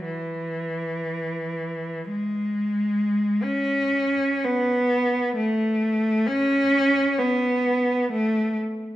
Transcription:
cello
0.04 E3
2.11 G#3
3.43 C#4
4.44 B3
5.36 A3
6.26 C#4
7.18 B3
8.11 A3

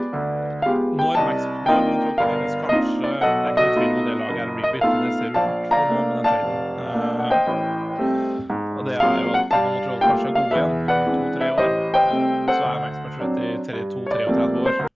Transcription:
grand piano
Already playing: B4 D5
0.13 D2 D3
0.62 G#3 B3 F4 G4 F5
0.99 G5
1.15 C2 D5 D#5 A5
1.66 A#3 C4 D4 D#4 F4 A#4 D#5 G5
2.18 G1 A#4 D5 F5
2.69 A#3 C4 D4 D#4 F4 D#5
3.04 D5
3.21 B1 A4 D#5 F#5
3.47 D5
3.57 F#4 A4 D#5
3.76 A3 B3 D#4 F4
4.29 F#1
4.64 D#5
4.81 A3 B3 D#4 F4 A4 F5
5.34 A#1 D5 F5 A5
5.71 D5 F5 A#5
5.89 A3 A#3 D4
6.24 D5 F5 A5
6.42 F1
6.94 A3 A#3 D4
7.19 F#5
7.30 C5 D#5 G5
7.47 A1 A2
7.98 G3 A3 C4
8.50 G#2
9.00 F#3 G#3 A#3 C4 F4 F5
9.34 F#5
9.51 G2 D5 F5 A5
10.01 G3 A3 A#3 F4 G5
10.35 F5
10.51 G#4 B4 E5
10.55 E2
10.88 B4 D5 F#5
11.06 E3 G#3 C4 D4
11.41 E5
11.58 A1 G4 C5 D#5
11.94 C5 D#5 G5
12.10 G3 A3 C4
12.48 A4 C5 F#5
12.64 D2
13.20 F#3 C4 D4
13.73 G2
14.06 C#5
14.11 D5
14.27 F3 G3 A3 A#3 C4
14.66 C5
14.79 D2
14.84 A#4

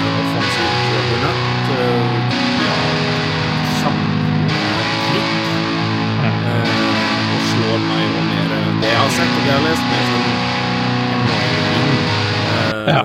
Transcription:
overdriven electric guitar
Already playing: A2 E3 A3 C#4 E4
0.40 B2 F#3 B3 C#4
2.31 B2 F#3 B3 C#4
2.57 G#2 D#3 G#3 B3 D#4
4.49 G#2 D#3 G#3 B3 D#4
4.76 A2 E3 A3 C#4 E4
6.65 A2 E3 A3 C#4 E4
6.92 A2 E3 A3 C#4 E4
8.82 A2 E3 A3 C#4 E4
9.09 B2 F#3 B3 C#4
9.90 B2 F#3 B3 C#4
11.26 G#2 D#3 G#3 B3 D#4
12.07 G#2 D#3 G#3 B3 D#4

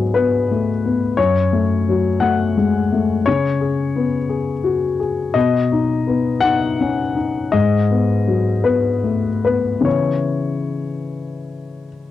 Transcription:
grand piano
Already playing: G#2 F#3 B3 G#4
0.14 B3 B4
0.51 A3
0.85 B3
1.17 F#2 C#5
1.53 A3
1.89 F#3
2.20 A3 F#5
2.57 G#3
2.92 A3
3.26 C#3 C#5
3.61 G#4
3.96 B3
4.29 G#4
4.64 F#4
5.00 G#4
5.34 B2 D#5
5.72 D#4
6.07 B3
6.41 D#4 F#5
6.81 C#4
7.15 D#4
7.52 G#2 D#5
7.90 B3
8.27 F#3
8.64 B3 B4
9.04 A3
9.45 B3 B4
9.81 C#3 E3 B3
9.85 E4 C#5

